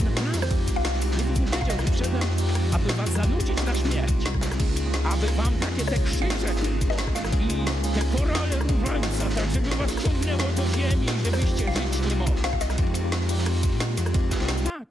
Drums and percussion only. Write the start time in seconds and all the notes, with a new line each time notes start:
0.17 snare, closed hi-hat, ride
0.26 snare
0.34 snare, closed hi-hat, open hi-hat, ride, cabasa
0.42 cross-stick, snare, cabasa
0.51 kick, closed hi-hat, ride
0.68 kick, closed hi-hat, ride, cabasa
0.85 snare, closed hi-hat, ride
0.94 snare
1.02 open hi-hat, ride, cabasa
1.11 snare
1.19 closed hi-hat, ride
1.36 kick, closed hi-hat, ride, cabasa
1.45 snare
1.52 snare, closed hi-hat, ride
1.62 kick, cross-stick
1.70 snare, closed hi-hat, ride, cabasa
1.79 cross-stick, snare, cabasa
1.87 kick, closed hi-hat, ride
1.96 ride
2.03 closed hi-hat, ride, cabasa
2.21 snare, closed hi-hat, ride
2.30 snare
2.38 closed hi-hat, open hi-hat, ride, cabasa
2.47 snare
2.55 cross-stick, closed hi-hat, ride
2.72 kick, closed hi-hat, ride, cabasa
2.81 ride
2.89 snare, closed hi-hat, ride
3.06 snare, closed hi-hat, ride, cabasa
3.15 cross-stick, cabasa
3.23 kick, closed hi-hat, ride
3.40 kick, closed hi-hat, ride, cabasa
3.57 snare, closed hi-hat, ride
3.66 snare, cabasa
3.75 open hi-hat, ride, cabasa
3.83 snare
3.91 closed hi-hat, ride
4.07 kick, closed hi-hat, ride, cabasa
4.25 snare, closed hi-hat, ride
4.34 kick, cross-stick
4.41 snare, closed hi-hat, ride, cabasa
4.51 cross-stick, snare, cabasa
4.60 kick, closed hi-hat, ride, crash
4.69 ride
4.76 closed hi-hat, ride, cabasa
4.93 snare, closed hi-hat, ride
5.03 snare
5.11 closed hi-hat, open hi-hat, ride, cabasa
5.20 snare
5.28 cross-stick, closed hi-hat, ride
5.45 kick, closed hi-hat, ride, cabasa
5.62 snare, closed hi-hat, ride
5.71 snare
5.79 snare, closed hi-hat, open hi-hat, ride, cabasa
5.88 cross-stick, snare, cabasa
5.96 kick, closed hi-hat, ride
6.13 kick, closed hi-hat, ride, cabasa
6.30 snare, closed hi-hat, ride
6.39 snare
6.47 open hi-hat, ride, cabasa
6.56 snare
6.64 closed hi-hat, ride
6.81 kick, closed hi-hat, ride, cabasa
6.90 snare
6.98 snare, closed hi-hat, ride
7.07 kick, cross-stick
7.16 snare, closed hi-hat, ride, cabasa
7.25 cross-stick, snare, cabasa
7.32 kick, closed hi-hat, ride
7.41 ride
7.49 closed hi-hat, ride, cabasa
7.66 snare, closed hi-hat, ride
7.76 snare
7.84 closed hi-hat, open hi-hat, ride, cabasa
7.92 snare
8.01 cross-stick, closed hi-hat, ride
8.17 kick, closed hi-hat, ride, cabasa
8.27 ride
8.35 snare, closed hi-hat, ride
8.51 snare, closed hi-hat, ride, cabasa
8.61 cross-stick, cabasa
8.69 kick, closed hi-hat, ride
8.86 kick, closed hi-hat, ride, cabasa
9.03 snare, closed hi-hat, ride
9.12 snare, cabasa
9.20 open hi-hat, ride, cabasa
9.29 snare
9.37 snare, closed hi-hat, ride
9.54 kick, closed hi-hat, ride, cabasa
9.63 snare
9.71 snare, closed hi-hat, ride
9.80 kick, cross-stick, snare
9.88 snare, closed hi-hat, open hi-hat, ride, cabasa
9.97 cross-stick, snare, cabasa
10.05 kick, closed hi-hat, ride
10.15 ride
10.22 closed hi-hat, ride, cabasa
10.39 snare, closed hi-hat, ride
10.47 snare
10.56 closed hi-hat, open hi-hat, ride, cabasa
10.65 snare
10.73 cross-stick, closed hi-hat, ride
10.90 kick, closed hi-hat, ride, cabasa
11.07 snare, closed hi-hat, ride
11.17 snare
11.25 snare, closed hi-hat, open hi-hat, ride, cabasa
11.33 cross-stick, snare, cabasa
11.42 kick, closed hi-hat, ride
11.59 kick, closed hi-hat, ride, cabasa
11.75 snare, closed hi-hat, ride
11.85 snare
11.92 open hi-hat, ride, cabasa
12.01 snare
12.10 closed hi-hat, ride
12.26 kick, closed hi-hat, ride, cabasa
12.35 snare
12.44 snare, closed hi-hat, ride
12.53 kick, cross-stick
12.61 snare, closed hi-hat, ride, cabasa
12.70 cross-stick, snare, cabasa
12.78 kick, closed hi-hat, ride
12.86 ride
12.94 closed hi-hat, ride, cabasa
13.12 snare, closed hi-hat, ride
13.21 snare
13.29 closed hi-hat, open hi-hat, ride, cabasa
13.38 snare
13.46 cross-stick, closed hi-hat, ride
13.63 kick, closed hi-hat, ride, cabasa
13.72 ride
13.80 snare, closed hi-hat, ride
13.97 snare, closed hi-hat, ride, cabasa
14.06 cross-stick, cabasa
14.14 kick, closed hi-hat, ride
14.31 kick, snare, closed hi-hat, ride, cabasa
14.36 snare, ride
14.40 snare, ride
14.44 snare, ride
14.48 snare, closed hi-hat, ride
14.57 snare, cabasa
14.66 open hi-hat, ride, cabasa